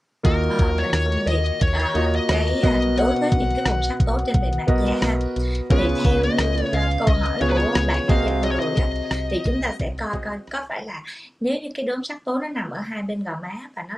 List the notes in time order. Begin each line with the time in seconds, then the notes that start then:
0.23 D#2 D#3 A#3 F4 F#4 A#4 D#5, kick, closed hi-hat
0.43 closed hi-hat
0.59 D#2, kick, closed hi-hat
0.78 C#5, closed hi-hat
0.93 D#2, cross-stick, closed hi-hat
1.12 closed hi-hat
1.26 D#2 D#5, closed hi-hat
1.46 closed hi-hat
1.61 D#2 C#5, kick, closed hi-hat
1.80 closed hi-hat
1.94 D#2 A#3 F4 F#4 D#5, closed hi-hat
2.14 D#5, closed hi-hat
2.29 D#2, cross-stick, closed hi-hat
2.48 closed hi-hat
2.63 B1 B2 B3 F#4 A#4 D#5, kick, closed hi-hat
2.82 closed hi-hat
2.98 F#5, closed hi-hat
3.16 closed hi-hat
3.32 B1, kick, closed hi-hat
3.51 closed hi-hat
3.66 B1, cross-stick, closed hi-hat
3.85 closed hi-hat
4.00 B1, kick, closed hi-hat
4.19 closed hi-hat
4.34 B1, kick, closed hi-hat
4.53 closed hi-hat
4.67 B1 B3 F#4 A#4 D#5, kick, closed hi-hat
4.87 closed hi-hat
5.02 B1, cross-stick, closed hi-hat
5.21 closed hi-hat
5.36 B1, closed hi-hat
5.55 closed hi-hat
5.70 C#2 C#3 B3 F4 G#4 B4 C#5, kick, closed hi-hat
5.89 closed hi-hat
6.04 C#2, kick, closed hi-hat
6.23 D#5, closed hi-hat
6.38 C#2, cross-stick, closed hi-hat
6.58 closed hi-hat
6.73 C#2 F5, closed hi-hat
6.91 closed hi-hat
7.07 C#2 D#5, kick, closed hi-hat
7.26 closed hi-hat
7.40 C#2 B3 F4 G#4 C#5, closed hi-hat
7.49 B4
7.57 C#5, closed hi-hat
7.75 C#2, cross-stick, closed hi-hat
7.94 closed hi-hat
8.08 C2 C3 C4 F#4 G#4 D#5 F5, kick, closed hi-hat
8.28 closed hi-hat
8.43 D#5, closed hi-hat
8.51 C#5
8.60 D#5, closed hi-hat
8.77 C2, kick, closed hi-hat
8.96 closed hi-hat
9.11 C2, cross-stick, closed hi-hat
9.30 closed hi-hat
9.45 C2, kick, closed hi-hat
9.64 closed hi-hat
9.79 C2, kick, closed hi-hat
9.98 closed hi-hat
10.13 C2 C4 F#4 G#4 D#5, kick, closed hi-hat
10.32 closed hi-hat
10.47 C2, cross-stick, closed hi-hat
10.66 closed hi-hat
10.81 A#1, closed hi-hat
11.00 closed hi-hat